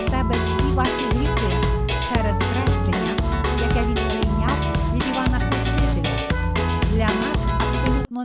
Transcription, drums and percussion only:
0.07 kick loud
0.07 closed hi-hat medium
0.33 cross-stick medium
0.33 closed hi-hat medium
0.46 closed hi-hat medium
0.59 kick medium
0.59 closed hi-hat medium
0.85 cross-stick medium
0.85 closed hi-hat medium
0.98 closed hi-hat medium
1.11 kick loud
1.11 closed hi-hat medium
1.37 cross-stick medium
1.37 closed hi-hat medium
1.50 closed hi-hat medium
1.63 kick medium
1.63 cross-stick medium
1.63 closed hi-hat medium
1.88 closed hi-hat medium
2.02 closed hi-hat medium
2.15 kick loud
2.15 closed hi-hat medium
2.41 cross-stick medium
2.41 closed hi-hat medium
2.54 closed hi-hat medium
2.66 kick medium
2.66 closed hi-hat medium
2.66 low conga medium
2.93 cross-stick medium
2.93 closed hi-hat medium
2.93 low conga medium
3.06 closed hi-hat medium
3.06 high conga medium
3.18 kick loud
3.18 closed hi-hat medium
3.18 high conga medium
3.32 high conga medium
3.44 cross-stick medium
3.44 closed hi-hat medium
3.57 closed hi-hat medium
3.57 high conga medium
3.70 kick medium
3.70 closed hi-hat medium
3.97 closed hi-hat medium
4.09 closed hi-hat medium
4.23 kick loud
4.23 closed hi-hat medium
4.48 cross-stick medium
4.48 closed hi-hat medium
4.62 closed hi-hat medium
4.74 kick medium
4.74 closed hi-hat medium
4.74 low conga medium
5.00 cross-stick medium
5.00 closed hi-hat medium
5.00 low conga medium
5.13 closed hi-hat medium
5.25 kick loud
5.25 closed hi-hat medium
5.25 high conga medium
5.39 high conga medium
5.52 cross-stick medium
5.52 closed hi-hat medium
5.65 closed hi-hat medium
5.65 high conga medium
5.78 kick medium
5.78 closed hi-hat medium
6.04 closed hi-hat medium
6.04 low conga medium
6.17 closed hi-hat medium
6.30 kick loud
6.30 closed hi-hat medium
6.56 cross-stick medium
6.56 closed hi-hat medium
6.69 closed hi-hat medium
6.82 kick medium
6.82 closed hi-hat medium
6.82 low conga medium
7.08 cross-stick medium
7.08 closed hi-hat medium
7.08 low conga medium
7.21 closed hi-hat medium
7.21 high conga medium
7.34 kick loud
7.34 closed hi-hat medium
7.34 high conga medium
7.47 high conga medium
7.60 cross-stick medium
7.60 closed hi-hat medium
7.73 closed hi-hat medium
7.73 high conga medium
7.86 kick medium
7.86 closed hi-hat medium

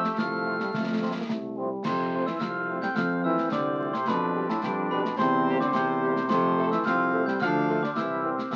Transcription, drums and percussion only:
0.05 snare medium
0.18 concert bass drum medium
0.18 snare medium
0.60 snare medium
0.74 concert bass drum medium
0.74 snare medium
1.29 concert bass drum medium
1.29 snare medium
1.85 concert bass drum medium
1.85 snare medium
1.85 crash medium
2.27 snare medium
2.41 concert bass drum medium
2.41 snare medium
2.82 snare medium
2.96 concert bass drum medium
2.96 snare medium
3.38 snare medium
3.52 concert bass drum medium
3.52 snare medium
3.94 snare medium
4.08 concert bass drum medium
4.08 snare medium
4.50 snare medium
4.63 concert bass drum medium
4.63 snare medium
5.05 snare medium
5.19 concert bass drum medium
5.19 snare medium
5.61 snare medium
5.74 concert bass drum medium
5.74 snare medium
6.16 snare medium
6.30 concert bass drum loud
6.30 snare medium
6.30 crash soft
6.72 snare medium
6.86 concert bass drum medium
6.86 snare medium
7.28 snare medium
7.41 concert bass drum medium
7.41 snare medium
7.84 snare medium
7.97 concert bass drum medium
7.97 snare medium
8.39 snare medium

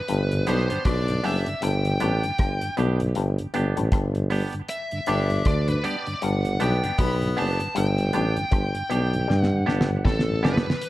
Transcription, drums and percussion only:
0.08 closed hi-hat medium
0.32 closed hi-hat soft
0.47 closed hi-hat medium
0.70 closed hi-hat medium
0.85 kick loud
0.85 cross-stick loud
0.85 closed hi-hat medium
1.08 closed hi-hat soft
1.24 open hi-hat medium
1.46 closed hi-hat medium
1.62 closed hi-hat loud
1.85 closed hi-hat soft
2.00 closed hi-hat medium
2.23 closed hi-hat soft
2.38 kick loud
2.38 cross-stick loud
2.38 closed hi-hat medium
2.61 closed hi-hat medium
2.77 closed hi-hat medium
3.00 closed hi-hat soft
3.15 closed hi-hat medium
3.38 closed hi-hat soft
3.54 closed hi-hat medium
3.77 closed hi-hat medium
3.92 kick loud
3.92 cross-stick loud
3.92 closed hi-hat medium
4.15 closed hi-hat soft
4.30 open hi-hat medium
4.53 closed hi-hat medium
4.68 closed hi-hat loud
4.91 closed hi-hat soft
5.06 closed hi-hat medium
5.30 closed hi-hat soft
5.45 kick loud
5.45 cross-stick loud
5.45 closed hi-hat medium
5.68 closed hi-hat medium
5.84 closed hi-hat medium
6.06 closed hi-hat soft
6.22 closed hi-hat medium
6.45 closed hi-hat soft
6.60 closed hi-hat medium
6.84 closed hi-hat medium
6.99 kick loud
6.99 cross-stick loud
6.99 closed hi-hat loud
7.22 closed hi-hat soft
7.37 open hi-hat medium
7.60 closed hi-hat medium
7.76 closed hi-hat loud
7.98 closed hi-hat soft
8.13 closed hi-hat medium
8.37 closed hi-hat soft
8.52 kick loud
8.52 cross-stick loud
8.52 closed hi-hat medium
8.75 closed hi-hat medium
8.91 closed hi-hat medium
9.13 closed hi-hat soft
9.30 snare medium
9.43 snare soft
9.68 snare medium
9.81 snare medium
10.05 kick loud
10.05 snare medium
10.19 snare medium
10.45 snare medium
10.57 snare loud
10.70 snare medium
10.81 closed hi-hat loud

